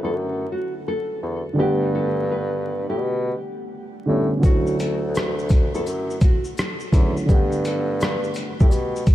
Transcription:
Already playing: D3 F#3 A3 C#4 E4
0.03 E2 A4
0.15 F#2
0.52 F#4
0.88 A4
1.22 E2
1.53 D3 G3
1.58 G2 A3 B3 G4
1.62 F#5
1.95 A4
2.31 B4
2.89 A2 G4
3.01 B2
4.06 A2 D3 G3 A3 B3
4.10 C#4
4.39 D3 F#3
4.43 D2 A3 C#4 F#4, kick, maracas, shaker
4.48 E4
4.67 shaker
4.79 A4, closed hi-hat, maracas, shaker
5.15 B4, cross-stick, shaker, maracas
5.39 shaker
5.49 kick, closed hi-hat, maracas, shaker
5.74 E2 A4, shaker
5.87 F#2, maracas, shaker
6.10 shaker
6.21 F#4, kick, closed hi-hat, maracas, shaker
6.45 shaker
6.58 A4, cross-stick, maracas, shaker
6.80 shaker
6.92 E2 D3 F#3 A3 C#4, kick, closed hi-hat, maracas, shaker
6.96 E4
7.17 shaker
7.25 D3 G3, kick, maracas
7.29 G2 A3 B3 G4, shaker
7.34 F#5
7.52 shaker
7.65 A4, closed hi-hat, maracas, shaker
8.01 B4, cross-stick, shaker, maracas
8.24 shaker
8.34 closed hi-hat, maracas, shaker
8.60 A2 G4, kick, shaker
8.71 B2, maracas, shaker
8.96 shaker
9.06 kick, closed hi-hat, maracas, shaker

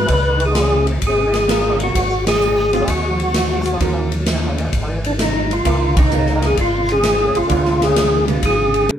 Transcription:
0.00 B4
0.08 C#2, kick, ride
0.40 ride
0.46 G#4
0.55 snare, hi-hat pedal, ride
0.87 ride
1.02 G#1, kick, ride
1.07 G#4
1.34 snare, ride
1.48 B3 F4 A#4, snare, hi-hat pedal, ride
1.80 F#4, ride
1.95 G#1, kick, ride
2.27 G#4, snare, ride
2.41 hi-hat pedal
2.73 F#3 C4 F4, ride
2.88 D#2 F#4, kick, ride
3.20 ride
3.34 snare, hi-hat pedal, ride
3.65 ride
3.80 D#2 D#3 C#4 F#4 A#4, kick, ride
4.12 ride
4.26 snare, hi-hat pedal, ride
4.58 ride
4.73 G#1, kick, ride
5.04 D4, ride
5.19 D#4, snare, hi-hat pedal, ride
5.51 F4, ride
5.65 C#2 B3 F4 A#4, kick, ride
5.97 D#4, kick, ride
6.11 B3 F4 A#4, hi-hat pedal
6.26 snare
6.42 snare, ride
6.46 G#4
6.57 G#1 F4, kick, ride
6.89 G#4, ride
7.03 snare, hi-hat pedal, ride
7.35 G#1 F4, ride
7.50 D2 D3 G#3 B3 F4, kick, ride
7.65 snare
7.81 G#4, snare, ride
7.96 snare, hi-hat pedal, ride
8.28 D3 G#3 B3 F4, ride
8.43 G#1 G#4, kick, ride
8.74 ride

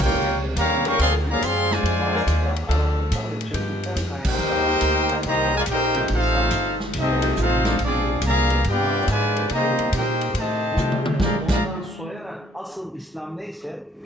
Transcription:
Already playing: C2
0.02 A#3 C#4 F4 G4 A#4 C#5 G5
0.14 C#2
0.56 D#2 C#3 G3 A#3 G4 C#5 F5 A#5, hi-hat pedal, ride
0.83 G3 G#3 A#3 C4 D4 A#4, ride
0.87 C#4 A#4 F5 G5 C#6
0.99 D2 F3 G#3 C4 G#4 D5 F5 C6, ride
1.30 D3 F3 A#3 G#4 D5 F5 A#5
1.41 F#2 F3 G#3 C4 G#4 D5 F5 C6, hi-hat pedal, ride
1.71 D3 F3 G#3 F4 C5 D5 G#5, snare
1.83 F2, ride
2.12 G#3 C4 D4 A#4
2.27 D#2, hi-hat pedal, ride
2.56 ride
2.68 D2 F3 C4 D4 A4, ride
3.11 A2, hi-hat pedal, ride
3.41 ride
3.51 G2 F3 G#3 B3 G4, ride
3.83 ride
3.96 F2, hi-hat pedal, ride
4.25 A#3 D#4 G4 G5, muted upright bass stroke, kick, crash
4.29 A#4 C5
4.39 D#2
4.81 D2, hi-hat pedal, ride
5.09 ride
5.23 C2 D#3 G3 A#3, ride
5.28 G4 C5 D#5 A#5
5.56 G#3 F4 A#4 D5 G#5
5.66 A#1 D#4 G4, hi-hat pedal, ride
5.70 A#3 D#4 A#4 C5 G5
5.94 F3 A3 D#4 G4, ride
6.08 A1, ride
6.13 A3 C4 D#4 F4 A4 C5 F5
6.51 G1, hi-hat pedal, ride
6.80 snare
6.93 C2, ride
6.98 A3 C4 D#4 G4 A4 D#5
7.22 F3 A3 D#4 G4, ride
7.36 A1 A3 F4, hi-hat pedal
7.41 C4 D#4 A4 C5 F5
7.65 D3 A#3 C4 D4, snare, ride
7.79 A#1, ride
7.84 F3 G#3 C4 D4 F4 G#4 D5
8.22 C2, hi-hat pedal, ride
8.26 D3 F3 A#3 G#4 D5 F5 A#5
8.50 ride
8.64 G2, ride
8.69 B3 D4 F4 G4 B4 D5 G5
9.07 G#2 D3 G#3 F4 B4 D5 G#5, hi-hat pedal, ride
9.12 F3
9.35 D#3 A#3 C4 G4, ride
9.49 C3 D#3 A#3 A#5, ride
9.54 G3 G4 C5 D#5
9.78 muted upright bass stroke, ride
9.92 A#2 A#3 D#4 G4, hi-hat pedal, ride
9.97 D#4 A#4 C5 G5
10.21 ride
10.34 A2 C3 D#3 A3, ride
10.39 G4 C5 D#5 A5
10.77 C3 F3 A3 D#4 G4, hi-hat pedal, mid tom
10.92 mid tom
11.06 mid tom
11.20 A#1 A#2 D3 F3 G#3 C4 D4 G4 G#4 D5 F5 A#5, kick, snare
11.46 A#1 A#2 F3 G#3 D4, kick, snare, crash
11.51 G#4 D5 F5 A#5

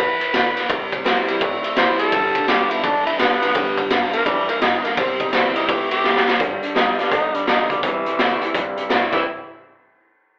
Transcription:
Already playing: E2 E3 B4
0.21 muted upright bass stroke, ride
0.34 D2 D3, snare, ride
0.57 muted upright bass stroke, snare, ride
0.69 C2 C3 G3, kick, ride
0.92 C3 G3, muted upright bass stroke, kick, ride
1.04 A1 C3 E3 G3 C4 E4, snare, ride
1.27 C3 G3, muted upright bass stroke, ride
1.41 G1 G2 C3 A3, kick, ride
1.63 C3 A3, muted upright bass stroke, ride
1.76 F1 C3 E3 G3 C4 E4 C5, snare, ride
1.99 C3 G3 A4, muted upright bass stroke, ride
2.12 G1 G2 D3 G3, kick, ride
2.35 G2 D3, muted upright bass stroke, kick, ride
2.47 A1 G2 D3 G3 B3 F4 G4, snare, ride
2.70 G2 D3 B3 E4 F4, muted upright bass stroke, ride
2.83 B1 G2 D3 E3 D4, kick, ride
3.06 G2 E3 E4, muted upright bass stroke, ride
3.19 E2 G2 D3 G3 B3 F4, snare, ride
3.41 G2 D3 B3 F4, muted upright bass stroke, snare, ride
3.54 D2 G2 D3 G3, kick, ride
3.77 G2 D3, muted upright bass stroke, kick, ride
3.90 G2 D3 G3 B3 F4, snare, ride
4.13 G2 D3 A#3 B3 F4, muted upright bass stroke, ride
4.25 F2 G2 E3 G3, kick, ride
4.49 G2 E3 A#3, muted upright bass stroke, ride
4.61 G2 B2 D3 D#4, snare, ride
4.84 G2 D3 A#3, muted upright bass stroke, snare, ride
4.97 C2 C3 G3 C4, kick, ride
5.20 C3 G3 D#4, muted upright bass stroke, kick, ride
5.33 D2 C3 E3 G3 C4 E4, snare, ride
5.56 C3 G3 D#4, muted upright bass stroke, ride
5.68 C2 C3 E3 A3 G4, kick, ride
5.91 C3 A3 G4, muted upright bass stroke, ride
6.04 A1 C3 F3 G3, snare
6.16 snare
6.27 C3 G3, muted upright bass stroke, snare
6.39 G1 G2 D3 G3, kick, closed hi-hat
6.63 G2 D3, muted upright bass stroke, closed hi-hat
6.75 B1 G2 E3 G3 B3 D#4 F4, snare, closed hi-hat
6.98 G2 D3 G3, muted upright bass stroke, snare, closed hi-hat
7.11 A1 G2 D3 D#4, kick, snare, closed hi-hat
7.34 G2 D3 G3, muted upright bass stroke, closed hi-hat
7.46 B1 G2 E3 G3 B3 D#4 F4, snare, closed hi-hat
7.69 G2 D3 G3 B3 F4, muted upright bass stroke, kick, closed hi-hat
7.83 C2 C3 E3 G3, kick, closed hi-hat
8.06 C3 G3, muted upright bass stroke, closed hi-hat
8.18 D2 C3 E3 G3 A3 C4 E4, snare, closed hi-hat
8.41 C3 G3 C4 E4, muted upright bass stroke, closed hi-hat
8.54 E2 G2 C3 G3, kick, closed hi-hat
8.76 C3 G3, muted upright bass stroke, closed hi-hat
8.89 G2 C3 E3 G3 A3 C4 E4, snare, closed hi-hat
9.12 C2 C3 E3 G3 C4 E4, kick, crash

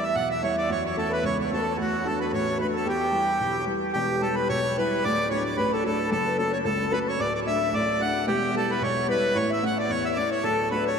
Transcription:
Already playing: E2 B3 E4 D5
0.02 E5
0.15 B1 F#5
0.30 E5
0.42 G3 B3 E4 C#5
0.57 D5
0.69 F#2 C#5
0.85 C#5
0.96 A3 C#4 F#4 A4
1.09 B4
1.23 C#2 C#5
1.38 C#5
1.51 A3 C#4 F#4 A4
1.77 D2 F#4
2.04 F#3 A3 D4 A4
2.19 B4
2.31 A1 C#5
2.47 C#5
2.58 F#3 A3 D4 B4
2.73 A4
2.86 E2 G4
3.12 G3 B3 E4
3.40 B1
3.66 G3 B3 E4
3.93 E1 E2 G4
4.21 G3 B3 E4 A4
4.34 B4
4.49 B1 C#5
4.77 G3 B3 E4 B4
5.04 D1 D2 D5
5.30 F#3 A3 D4 C#5
5.45 D5
5.57 A1 B4
5.72 A4
5.83 F#3 A3 D4 A4
6.11 F#1 F#2 A4
6.26 B4
6.38 F#3 A3 C#4 A4
6.52 C#5
6.65 C#2 A4
6.91 F#3 A3 C#4 B4
7.08 C#5
7.19 D1 D2 D5
7.35 D5
7.45 F#3 A3 D4 E5
7.73 A1 D5
8.00 F#3 A3 D4 F#5
8.27 E1 E2 G4
8.54 G3 B3 E4 A4
8.70 B4
8.81 B1 C#5 E5
8.86 C#5
9.08 G3 B3 E4 B4
9.34 A1 A2 C#5
9.50 E5
9.62 A3 C#4 E4 F#5
9.77 D5
9.89 E2 C#5
10.05 E5
10.16 A3 C#4 E4 D5
10.31 C#5
10.43 D1 D2 A4
10.71 A3 D4 F#4 B4
10.87 C#5

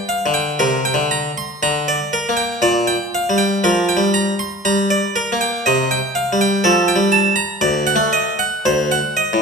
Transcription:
0.09 F5
0.26 D3
0.34 G5
0.59 C3 A#4
0.85 G5
0.94 D3
1.11 A#5
1.38 C6
1.63 D3 A#5
1.88 D5
2.13 A#4
2.29 A#3
2.37 G5
2.62 A#2 D5
2.87 G5
3.15 F5
3.30 G3
3.38 G5
3.64 F3 A#4
3.89 G5
3.97 G3
4.14 A#5
4.39 C6
4.65 G3 A#5
4.90 D5
5.16 A#4
5.32 A#3
5.41 G5
5.66 C3 D#5
5.91 G5
6.15 F5
6.33 G3
6.41 G5
6.64 F3 A4
6.88 G5
6.96 G3
7.12 A5
7.36 A#5
7.61 D2 D5
7.87 F#5
7.96 A3
8.13 D#5
8.39 F#5
8.65 D2 C5
8.92 F#5
9.17 D#5
9.33 A2

